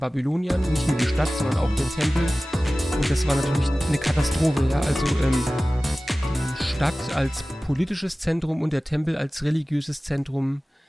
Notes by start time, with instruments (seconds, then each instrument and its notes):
0.50 analog synth bass B1, tine electric piano D4 E4 A4 C#5, string section E4 A5 C#6 E6, muted clean electric guitar stroke, kick, closed hi-hat, tambourine, cabasa
0.63 muted clean electric guitar stroke, tambourine, high conga, low conga, cabasa
0.76 analog synth bass B1, open hi-hat, tambourine, cabasa
0.88 analog synth bass B2, tine electric piano D4 E4 A4 C#5, clean electric guitar D4 E4 A4 C#5, vibraphone F#4, closed hi-hat, tambourine, cabasa
1.01 kick, clap, closed hi-hat, tambourine, high conga, cabasa
1.14 muted clean electric guitar stroke, cabasa
1.25 clean electric guitar D4 E4 A4 C#5, open hi-hat, tambourine, cabasa
1.39 analog synth bass G#2, tine electric piano D4 E4 A4 C#5, closed hi-hat, tambourine, high conga, cabasa
1.51 kick, closed hi-hat, tambourine, cabasa
1.65 vibraphone E4
1.77 analog synth bass B1, open hi-hat, tambourine, high conga, cabasa
1.91 closed hi-hat, tambourine, cabasa
2.02 muted clean electric guitar stroke, kick, clap, closed hi-hat, tambourine, cabasa
2.15 tine electric piano D4 E4 A4 C#5, clean electric guitar D4 E4 A4 B4, tambourine, high conga, cabasa
2.28 analog synth bass B1, open hi-hat, tambourine, cabasa
2.41 muted clean electric guitar stroke, closed hi-hat, tambourine, cabasa
2.53 analog synth bass E2, tine electric piano D4 F#4 A4 B4, muted clean electric guitar stroke, kick, closed hi-hat, tambourine, cabasa
2.66 vibraphone E4, muted clean electric guitar stroke, clap, tambourine, high conga, low conga, cabasa
2.79 analog synth bass E2, open hi-hat, tambourine, cabasa
2.92 analog synth bass E1, tine electric piano D4 F#4 A4 B4, clean electric guitar D4 E4 A4 B4, vibraphone F#4, closed hi-hat, tambourine, cabasa
3.04 vibraphone F#4, kick, clap, closed hi-hat, tambourine, high conga, cabasa
3.18 muted clean electric guitar stroke, cabasa
3.29 analog synth bass C#3, clean electric guitar D4 E4 A4 D5, open hi-hat, tambourine, cabasa
3.42 analog synth bass C#3, tine electric piano F#4 A4 B4 D5, closed hi-hat, tambourine, high conga, cabasa
3.55 kick, closed hi-hat, tambourine, cabasa
3.80 analog synth bass E2, open hi-hat, tambourine, high conga, low conga, cabasa
3.94 closed hi-hat, tambourine, cabasa
4.05 muted clean electric guitar stroke, kick, clap, closed hi-hat, tambourine, cabasa
4.19 clean electric guitar D4 E4 A4 C#5, tambourine, high conga, cabasa
4.31 analog synth bass E2, open hi-hat, tambourine, cabasa
4.45 muted clean electric guitar stroke, closed hi-hat, tambourine, cabasa
4.56 analog synth bass D2, tine electric piano E4 F#4 A4 C#5, string section F#5, muted clean electric guitar stroke, kick, closed hi-hat, tambourine, cabasa
4.70 muted clean electric guitar stroke, tambourine, high conga, low conga, cabasa
4.82 analog synth bass D2, open hi-hat, tambourine, cabasa
4.95 analog synth bass D1, clean electric guitar D4 F#4 A4 C#5, tine electric piano E4 F#4 A4 C#6, closed hi-hat, tambourine, cabasa
5.07 kick, clap, closed hi-hat, tambourine, high conga, cabasa
5.21 muted clean electric guitar stroke, cabasa
5.33 clean electric guitar D4 F#4 A4 B4, open hi-hat, tambourine, cabasa
5.46 analog synth bass B2, tine electric piano E4 F#4 A4 C#5, closed hi-hat, tambourine, high conga, cabasa
5.58 kick, closed hi-hat, tambourine, cabasa
5.84 analog synth bass D2, open hi-hat, tambourine, high conga, cabasa
5.97 closed hi-hat, tambourine, cabasa
6.09 muted clean electric guitar stroke, kick, clap, closed hi-hat, tambourine, cabasa
6.22 clean electric guitar D4 F#4 A4 C#5, tine electric piano E4 F#4 A4 C#5, tambourine, high conga, cabasa
6.34 analog synth bass C2, string section C4 B5 E6, clean electric guitar C4 E4 G4 B4, open hi-hat, tambourine, cabasa
6.48 closed hi-hat, tambourine, cabasa
6.59 analog synth bass C2, tine electric piano E4 G4 B4 D5, kick, closed hi-hat, tambourine, cabasa
6.73 muted clean electric guitar stroke, clap, tambourine, high conga, low conga, cabasa
6.85 analog synth bass C2, open hi-hat, tambourine, cabasa
6.98 analog synth bass C3, clean electric guitar C4 E4 G4 B4, tine electric piano E4 G4 B4 D5, closed hi-hat, tambourine, cabasa
7.11 kick, clap, closed hi-hat, tambourine, high conga, cabasa
7.24 muted clean electric guitar stroke, cabasa
7.36 analog synth bass A2, clean electric guitar C4 E4 G4 B4, open hi-hat, tambourine, cabasa
7.49 analog synth bass A2, tine electric piano E4 G4 D5 B5, closed hi-hat, tambourine, high conga, cabasa
7.62 kick, closed hi-hat, tambourine, cabasa
7.76 cabasa
7.87 analog synth bass C2, open hi-hat, tambourine, high conga, low conga, cabasa
8.01 kick, closed hi-hat, tambourine, cabasa
8.12 muted clean electric guitar stroke, kick, clap, closed hi-hat, tambourine, cabasa
8.26 clean electric guitar C4 E4 G4 B4, tambourine, high conga, cabasa
8.38 analog synth bass C2, open hi-hat, tambourine, cabasa
8.51 analog synth bass G1, muted clean electric guitar stroke, closed hi-hat, tambourine, cabasa